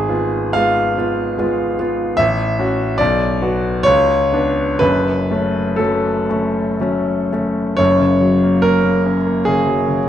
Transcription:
grand piano
Already playing: G#1 G#4
0.09 B3 F4
0.53 G#3 B3 F4 F5
0.97 B3 F4
1.38 G#3 B3 F4
1.79 B3 F4
2.17 A1 E5
2.59 C#4 F#4
2.98 B1 D5
3.42 B3 F#4
3.83 C#2 C#5
4.32 B3 D4
4.79 F#1 F#2 B4
5.31 A3 C#4
5.76 F#3 A3 C#4 A4
6.30 A3 C#4
6.80 F#3 A3 C#4
7.33 A3 C#4
7.77 F#1 F#2 C#5
8.00 C#3
8.21 F#3
8.43 A#3
8.62 C#4 A#4
8.85 A#3
9.06 C#4
9.27 A#3
9.45 C#3 G#4
9.66 F#3
9.87 C#3

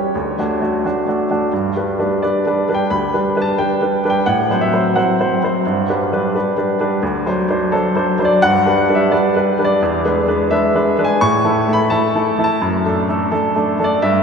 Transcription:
grand piano
Already playing: G3 C#4 G4 C#5
0.15 D2
0.39 A3 D4 F#4
0.61 A3 D4 F#4
0.85 A3 D4 F#4
1.08 A3 D4 F#4
1.31 A3 D4 F#4
1.53 G2
1.76 G3 D4 B4
1.99 G3 D4 B4
2.22 G3 D4 B4 D5
2.46 G3 D4 B4
2.69 G3 D4 B4
2.74 G5
2.90 D2 B5
3.14 G3 D4 B4
3.36 G3 D4 B4
3.42 A5
3.58 G3 D4 B4 G5
3.82 G3 D4 B4
4.05 G3 D4 B4
4.10 G5
4.26 A2 F#5
4.50 F#3 C4 C5
4.61 E5
4.73 F#3 C4 C5
4.96 F#3 C4 C5 F#5
5.20 F#3 C4 C5
5.43 F#3 C4 C5
5.67 G2
5.90 G3 D4 B4
6.13 G3 D4 B4
6.35 G3 D4 B4
6.57 G3 D4 B4
6.80 G3 D4 B4
7.03 D2
7.26 F#3 D4 C5
7.50 F#3 D4 C5
7.72 F#3 D4 A4 C5
7.96 F#3 D4 C5
8.19 F#3 D4 C5
8.25 D5
8.42 G2 F#5
8.66 G3 D4 B4
8.89 G3 D4 B4
8.95 E5
9.12 G3 D4 B4 D5
9.36 G3 D4 B4
9.59 G3 D4 B4
9.65 D5
9.82 E2
10.05 G#3 D4 B4
10.28 G#3 D4 B4
10.51 G#3 D4 B4 E5
10.75 G#3 D4 B4
10.98 G#3 D4 B4
11.04 G#5
11.21 A2 C#6
11.44 A3 E4 A4
11.68 A3 E4 A4
11.73 B5
11.90 A3 E4 A4 A5
12.15 A3 E4 A4
12.39 A3 E4 A4
12.44 A5
12.62 F#2
12.85 A3 D4 A4
13.09 A3 D4 A4
13.32 A3 D4 A4
13.56 A3 D4 A4
13.79 A3 D4 A4
13.84 D5
14.02 G2 E5

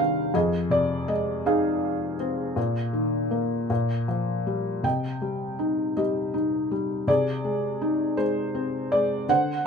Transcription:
felt piano
Already playing: C2 G2 C3 D#3 G3 F5 G5
0.34 F2 G#4 D#5
0.70 C3 D5
1.08 G#3 D#5
1.46 D#4 G#4 F5
2.20 C4
2.56 A#2
2.93 D#3
3.31 A#3
3.70 A#2
4.08 F3
4.47 G3
4.83 C3 D#5 G5
5.22 G3
5.59 D#4
5.97 G3 G4 D#5
6.34 D#4
6.71 G3
7.07 C3 G#4 D5
7.44 G#3
7.81 D#4
8.17 G#3 C5
8.55 C4
8.92 G#3 D5
9.29 D3 C5 F#5

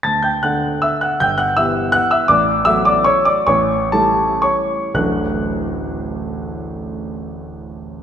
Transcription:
grand piano
0.03 D2 A5 A6
0.23 G5 G6
0.43 D3 D4 A4 F#5 F#6
0.82 E5 E6
1.01 F#5 F#6
1.20 G1 G5 G6
1.38 F#5 F#6
1.57 E3 B3 G4 E5 E6
1.92 F#5 F#6
2.11 E5 E6
2.28 A1 D5 D6
2.65 F#3 A3 F#4 E5 E6
2.85 D5 D6
3.04 C#5 C#6
3.25 D5 D6
3.47 A1 C#5 C#6
3.92 G3 A3 E4 A4 A5
4.42 C#5 C#6
4.94 D1 A1 F#3 A3 D4 F#4 F#6

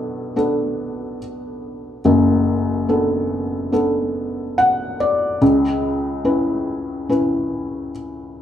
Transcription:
felt piano
Already playing: B1 B2 B3 D4 A4
0.36 B3 D4 A4
2.05 F#1 F#2
2.89 B3 D4 A4
3.72 B3 D4 A4
4.58 F#5
5.00 D5
5.41 C#2 C#3
6.25 C#4 E4 B4
7.09 C#4 E4 B4

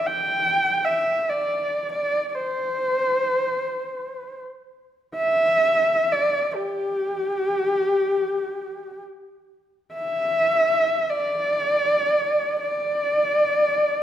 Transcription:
horsehead fiddle
0.06 G5
0.84 E5
1.29 D5
1.93 D5
2.29 D5
2.34 C5
5.16 E5
6.12 D5
6.55 G4
9.94 E5
11.09 D5
12.61 D5

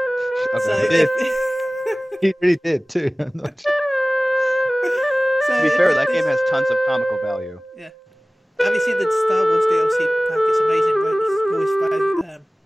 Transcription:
clarinet
0.07 B4
0.32 B4
0.43 C5
3.66 D5
3.80 C5
4.69 B4
4.97 C5
5.04 D5
5.11 C5
5.41 D5
6.08 C5
8.60 B4
9.05 A4
9.93 B4
10.31 B4
10.36 A4
10.96 G4
11.04 A4
11.13 G4
11.19 A4
11.29 G4
11.37 A4
11.46 G4
11.53 A4
11.58 G4
11.99 G4
12.14 E4 F4

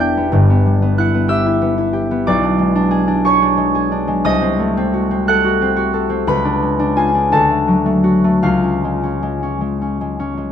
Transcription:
harp
Already playing: E1 E2 G3 B3 D4 B4 D5 E5 B5 D6 E6
0.00 G4 G5 G6
0.17 B3
0.32 G1 G2
0.50 B3
0.66 G3
0.82 B3
0.98 E4 F#5 F#6
1.14 B3
1.28 G4 E5 E6
1.46 E4
1.62 B3
1.78 E4
1.93 G4
2.11 B3
2.27 B1 D5 D6
2.43 D4
2.59 G#3
2.75 D4
2.91 G#4
3.08 D4
3.24 G#4 C#5 C#6
3.42 D4
3.57 G#3
3.75 G#4
3.92 D4
4.08 G#3
4.24 C2 D#5 D#6
4.41 C4
4.59 A3
4.77 C4
4.94 F#4
5.11 C4
5.28 A4 F#5 F#6
5.44 F#4
5.62 C4
5.76 F#4
5.93 A4
6.10 C4
6.27 C#2 B4 B5
6.45 D4
6.62 G#3
6.79 D4
6.96 F4 G#4 G#5
7.15 D4
7.32 D2 A4 A5
7.50 A3
7.68 F#3
7.86 A3
8.04 F#4
8.24 A3
8.43 C#2 F4 F5
8.64 C#4
8.84 G#3
9.03 C#4
9.23 G#3
9.43 C#4
9.61 G#3
9.82 C#4
10.01 G#3
10.20 C#4
10.37 G#3

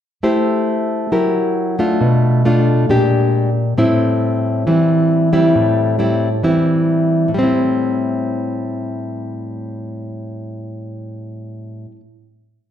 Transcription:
nylon-string guitar
0.23 A3 E4 G4 C5
1.12 F#3 E4 G4 A#4
1.79 A3 D4 F4
2.01 B2
2.45 A3 D4 F4
2.89 A#2 G#3 D4 G4
3.77 A2 G3 C4 E4
4.67 E3 G3 C4 E4
5.33 G3 C4 E4
5.55 A2
5.99 G3 C4 E4
6.43 E3 G3 C4 E4
7.28 A2
7.34 G3
7.39 C4
7.43 E4

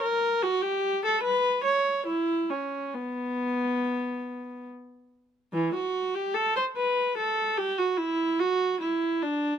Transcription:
viola
0.01 A#4
0.43 F#4
0.62 G4
1.05 A4
1.23 B4
1.63 C#5
2.06 E4
2.50 C#4
2.94 B3
5.53 E3
5.74 F#4
6.15 G4
6.34 A4
6.56 C5
6.76 B4
7.17 A4
7.58 G4
7.78 F#4
7.97 E4
8.39 F#4
8.80 E4
9.23 D4

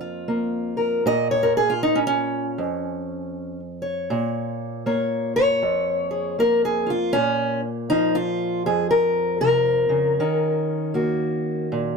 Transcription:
steel-string acoustic guitar
Already playing: F2 A#3
0.01 F4
0.28 A#3
0.77 A#4
1.06 A#2 D#5
1.31 C#5
1.43 A#4
1.57 G#4
1.70 F4
1.83 D#4
1.95 C#4
2.07 C#4
2.58 F2
3.82 C#5
4.10 A#2
4.86 A#3 C#5
5.36 C#5
5.62 F2
6.11 G#4
6.39 A#3 A#4
6.65 G#4
6.87 F4
7.13 A#2 C#4
7.90 F3 D#4
8.15 F4
8.66 F2 G#4
8.91 A#4
9.40 C3 A#4
9.89 C#3
10.20 D#3 C#4
10.94 A#3 F#4
11.72 A#2

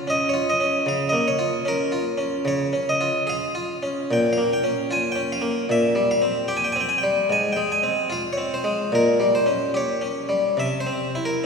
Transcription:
harpsichord
0.07 C#4 D#5
0.29 C#5
0.34 F4
0.50 D#5
0.60 C#4
0.86 C#3 F5
1.09 A#3 D#5
1.28 C#5
1.39 F4
1.65 C#4 A#4
1.92 F4
2.18 C#4
2.45 C#3 C#5
2.73 C#4
2.89 D#5
3.01 F4
3.27 G#4 F5
3.55 F4
3.83 C#4
4.11 A#2 G5
4.33 F5
4.38 A#3
4.53 G5
4.64 C#4
4.91 F4 G#5
5.12 C#4 G5
5.32 F5
5.41 A#3
5.69 A#2 E5
5.95 G3
6.11 F5
6.22 C4
6.48 G4 G5
6.57 G#5
6.64 G5
6.72 C4 G#5
6.80 G5
6.89 G#5
6.98 G5
7.03 G3
7.30 G#2 G#5
7.53 G#3 G5
7.72 G#5
7.83 C4
8.10 F4 F5
8.33 C#5
8.37 C4
8.54 C5
8.64 G#3
8.92 A#2 A#4
9.20 G3
9.35 C5
9.46 C#4
9.74 G4 C#5
10.02 C#4
10.29 G3
10.57 C3 E5
10.80 C5
10.87 C4
11.15 E4
11.25 A#4

